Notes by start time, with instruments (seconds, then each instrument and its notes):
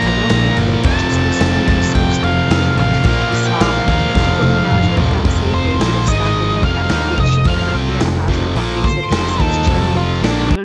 Already playing: distorted electric guitar A#2 F3 A#3, transistor combo organ A#4 D5 F5
0.02 picked electric bass A#1, crash
0.07 lead electric guitar A#5
0.29 picked electric bass A#1, snare, crash
0.57 picked electric bass G1, crash
0.79 transistor combo organ A4 C5 F5
0.83 picked electric bass F1, distorted electric guitar F2 C3 F3, lead electric guitar A5, kick, crash
1.13 picked electric bass F1, crash
1.40 picked electric bass F1, snare, crash
1.67 picked electric bass F1, distorted electric guitar C3 F3, kick, crash
1.71 distorted electric guitar F2
1.95 picked electric bass F1, lead electric guitar G5, kick, crash
2.23 picked electric bass F1, lead electric guitar F5, crash
2.50 picked electric bass F2, snare, crash
2.77 picked electric bass A1, lead electric guitar F5, crash
2.93 snare
3.03 picked electric bass A#1, distorted electric guitar A#2 F3, transistor combo organ A#4 D5, lead electric guitar F5, kick, crash
3.07 distorted electric guitar A#3, transistor combo organ F5
3.32 picked electric bass A#2, crash
3.47 lead electric guitar G5
3.60 picked electric bass A#1, lead electric guitar F5, snare, crash
3.87 picked electric bass D#2, distorted electric guitar F3 A#3, lead electric guitar F5, kick, crash
3.91 distorted electric guitar A#2
4.14 picked electric bass F1, distorted electric guitar F2 C3, transistor combo organ A4 C5 F5, kick, snare
4.19 distorted electric guitar F3
4.43 picked electric bass F1, high tom
4.71 picked electric bass F1, mid tom
4.83 mid tom
4.97 picked electric bass A#1, distorted electric guitar C3 F3, floor tom
5.02 distorted electric guitar F2
5.11 floor tom
5.24 picked electric bass F1, distorted electric guitar F2 C3 F3, transistor combo organ A4 C5 F5, kick, open hi-hat
5.54 lead electric guitar C5
5.80 picked electric bass A#1, distorted electric guitar A#2 F3 A#3, snare, open hi-hat
6.07 picked electric bass G#1, distorted electric guitar G#2 D#3 G#3, transistor combo organ D#4 G#4 D#5, lead electric guitar D#5, kick, crash
6.23 snare
6.62 picked electric bass F1, distorted electric guitar F2 C3 F3, transistor combo organ F4, lead electric guitar F5, kick
6.67 transistor combo organ A4 C5
6.89 picked electric bass D#2, distorted electric guitar D#3 A#3 D#4, snare, open hi-hat
7.17 picked electric bass F1, distorted electric guitar F2 C3, lead electric guitar D#5, kick
7.44 picked electric bass F1, distorted electric guitar F2 C3 F3, lead electric guitar F5, kick, open hi-hat
7.72 picked electric bass C2, distorted electric guitar C3 G3 C4
8.00 picked electric bass F1, distorted electric guitar F2 C3, snare, open hi-hat
8.28 picked electric bass F1, distorted electric guitar F2 C3 F3, kick
8.55 picked electric bass A#1, distorted electric guitar A#2 F3 A#3, open hi-hat
8.84 lead electric guitar C5, muted distorted electric guitar stroke, muted picked electric bass stroke, kick
9.11 picked electric bass F1, distorted electric guitar F2 C3 F3, snare, open hi-hat
9.39 picked electric bass D#2, distorted electric guitar D#3 A#3 D#4, lead electric guitar A4, kick
9.66 picked electric bass F1, distorted electric guitar F2 C3 F3, kick, open hi-hat
9.97 lead electric guitar F4
10.21 picked electric bass A#1, distorted electric guitar A#2 F3 A#3, lead electric guitar D4, snare, open hi-hat
10.50 picked electric bass G#1, distorted electric guitar G#2 D#3 G#3, transistor combo organ D#4, kick